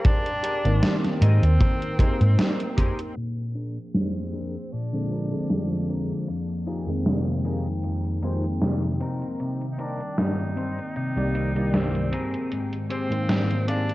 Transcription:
Already playing: G4 G#4 A#4 C5 G5 C6
0.05 D4, kick, closed hi-hat
0.26 closed hi-hat
0.43 G4 G#4 A#4 D5, closed hi-hat
0.65 G#1 D#3 A#3 C4, closed hi-hat
0.83 snare, closed hi-hat
1.04 snare, closed hi-hat
1.21 G#2 C4 G4 G#4 A#4 D#5 A#5, closed hi-hat
1.42 D#2, closed hi-hat
1.61 kick, closed hi-hat
1.82 closed hi-hat
1.99 A#3 C4 D#4 G4 G#4 A#4 C5, kick, closed hi-hat
2.21 G#2, closed hi-hat
2.39 snare, closed hi-hat
2.60 closed hi-hat
2.77 G4 G#4 A#4 C5, kick, closed hi-hat
2.99 closed hi-hat
3.17 A#2 F3 A#3 D4 G#4, closed hi-hat
3.38 closed hi-hat
3.55 D4 G#4 A#4, closed hi-hat
3.77 closed hi-hat
3.94 F2 C4, snare, closed hi-hat
4.33 D4 G#4 A#4, closed hi-hat
4.72 A#2 D4, closed hi-hat
4.93 D3 F3 G#3 C4, closed hi-hat
5.11 D4 G#4 A#4, closed hi-hat
5.31 D3 F3 G#3 C4
5.50 F2, snare, closed hi-hat
5.71 closed hi-hat
5.89 D4 G#4 A#4, closed hi-hat
6.11 closed hi-hat
6.28 F2 D#4 G5, closed hi-hat
6.50 closed hi-hat
6.66 D#4 F4 G4 G#4 A#4, closed hi-hat
6.86 F2 D#3 G#3 A#3 C4, closed hi-hat
7.06 C3, snare, closed hi-hat
7.27 closed hi-hat
7.44 D#4 F4 G4 G#4 A#4, closed hi-hat
7.66 closed hi-hat
7.84 F2, closed hi-hat
8.05 closed hi-hat
8.22 F2 D#3 G#3 A#3 C4 D#4 F4 G4 G#4 C5, closed hi-hat
8.44 closed hi-hat
8.62 C3, snare, closed hi-hat
8.83 closed hi-hat
9.00 D#3 G3 C4 D#4 A#4, closed hi-hat
9.22 closed hi-hat
9.40 C3, closed hi-hat
9.61 closed hi-hat
9.72 D#4
9.78 C4 D4 D#4 A#4, closed hi-hat
10.00 closed hi-hat
10.18 G2 D#4, snare, closed hi-hat
10.39 closed hi-hat
10.56 C4 D#4 C5, closed hi-hat
10.78 closed hi-hat
10.96 C3 D#4, closed hi-hat
11.16 C2 D#3 G3 A#3 D5, closed hi-hat
11.34 C4 D#4 A#4, closed hi-hat
11.55 C2 D#3 G3 A#3 D5, closed hi-hat
11.73 G2 C4, snare, closed hi-hat
11.95 closed hi-hat
12.12 C4 G4 G#4 A#4, closed hi-hat
12.34 closed hi-hat
12.52 G#2, closed hi-hat
12.73 closed hi-hat
12.89 C4 G4 G#4 C5, closed hi-hat
13.10 G#2 D#3 A#3 C4, closed hi-hat
13.29 G#2, snare, closed hi-hat
13.51 closed hi-hat
13.67 C4 D4 G4 G#4 A#4 F5, closed hi-hat
13.89 closed hi-hat

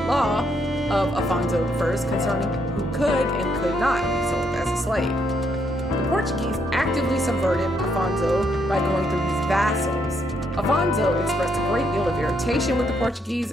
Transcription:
Already playing: F1 D3 F3 A3 C4 D4 E4 F4 A4 D5
0.23 F1 D#3 C4 D4 F4 A4 F5
0.86 A1
1.16 A#1 A#2 D3 E3 A3 A#3 C4 E4 A4 D5
2.12 E3 C4 A4 E5
2.19 F5
2.75 F#1
3.07 G1 G2 G3 A3 B3 F4 G4 B4
3.43 D4
3.57 E4
3.73 F4
4.02 F1 A#3 D4 F4 D5
4.65 B1 F4
4.96 C2 C3 A3 C4 F4 A#4
5.04 C5
5.90 C2 C3 E3 A#3 D4 E4 G4 C5
6.53 E1
6.84 F1 F3 G3 C4 E4 F4 A4 E5
7.47 E4
7.78 A1 A2 E3 A3 C#4 G4 A4 A#4
7.87 A#4
8.43 C#2
8.73 D2 D3 F3 A3 C4 F4 D5 E5
9.68 C4 F4 A4 E5
10.31 F#1
10.62 G1 G2 G3 B3 D4 F4 A4
10.72 B4
10.97 D4
11.12 E4
11.29 F4
11.58 G3 D4 F4 C5
11.65 D5
12.20 B1 F4
12.52 C2 C3 A3 C4 F4 A#4
12.60 C5

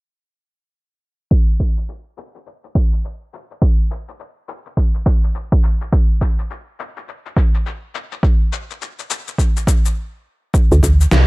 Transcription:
1.31 kick, shaker
1.60 kick, shaker
1.77 shaker
1.89 shaker
2.18 shaker
2.35 shaker
2.46 shaker
2.64 shaker
2.75 kick, shaker
2.93 shaker
3.05 shaker
3.34 shaker
3.51 shaker
3.62 kick, shaker
3.91 shaker
4.09 shaker
4.20 shaker
4.49 shaker
4.66 shaker
4.77 kick, shaker
4.95 shaker
5.06 kick, shaker
5.24 shaker
5.35 shaker
5.52 kick
5.63 shaker
5.81 shaker
5.93 kick, shaker
6.21 kick, shaker
6.39 shaker
6.51 shaker
6.80 shaker
6.97 shaker
7.09 shaker
7.26 shaker
7.37 kick, shaker
7.55 shaker
7.66 shaker
7.95 shaker
8.12 shaker
8.23 kick, shaker
8.53 shaker
8.71 shaker
8.82 shaker
8.99 shaker
9.10 shaker
9.28 shaker
9.38 kick, shaker
9.57 shaker
9.67 kick, shaker
9.85 shaker
10.54 kick, shaker
10.72 D2, shaker
10.83 D2, kick, shaker
11.01 shaker
11.11 C2, snare, shaker

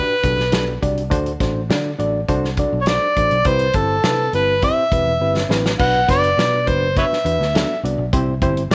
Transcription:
Already playing: D4 F#4 G4 B4
0.23 B1 D4 F#4 G4 A4, kick, closed hi-hat
0.38 B1, snare
0.52 B1 D4 F#4 G4 A4, snare, closed hi-hat
0.82 C2 D4 F#4 G4 D5, kick, closed hi-hat
0.97 closed hi-hat
1.10 D2 D4 F#4 A4 C5, kick, closed hi-hat
1.26 closed hi-hat
1.40 A1 D4 F#4 A4 C5, kick, snare, closed hi-hat
1.70 D3 D4 F#4 A4 D5, snare, closed hi-hat
1.99 A1 D4 F#4 A4 D5, closed hi-hat
2.28 C2 D4 F#4 A4 C5, kick, closed hi-hat
2.45 snare
2.57 D4 F#4 A4 D5, kick, closed hi-hat
2.73 B1
2.81 C#5
2.86 D4 F#4 A4 C5 D5, snare, closed hi-hat
3.16 A1 D4 F#4 A4 C5, kick, closed hi-hat
3.31 B1, closed hi-hat
3.45 C2 C4 E4 G4 B4 C5, kick, closed hi-hat
3.59 closed hi-hat
3.73 G1 C4 E4 G4 A4 C5, kick, closed hi-hat
4.04 C3 C4 E4 G4 B4, snare, closed hi-hat
4.33 G1 C4 E4 G4 B4, closed hi-hat
4.62 C4 E4 G4 C5 E5, kick, closed hi-hat
4.92 E1 C4 E4 G4 B4, kick, closed hi-hat
5.05 E1
5.20 G1 C4 E4 G4 B4
5.37 snare
5.49 A1 C4 E4 G4 B4, snare
5.66 snare
5.79 B1 B3 D4 F#4 B4 F#5, kick, crash
6.08 F#1 B3 D4 F#4 B4 D5, kick, snare, closed hi-hat
6.24 closed hi-hat
6.38 B2 B3 D4 F#4 B4, snare, closed hi-hat
6.67 F#1 B3 D4 F#4 B4 C5, kick, closed hi-hat
6.97 B3 D4 F#4 B4 C#5 E5, kick, closed hi-hat
7.13 snare
7.25 E2 B3 D4 F#4 B4, closed hi-hat
7.40 D2, snare
7.55 B3 D4 F#4 A4, snare, closed hi-hat
7.84 C2 B3 D4 F#4 D5, closed hi-hat
7.98 B1
8.13 C2 C4 E4 G4 C5, kick, closed hi-hat
8.42 G1 C4 E4 G4 C5, kick, closed hi-hat
8.57 closed hi-hat
8.71 C3

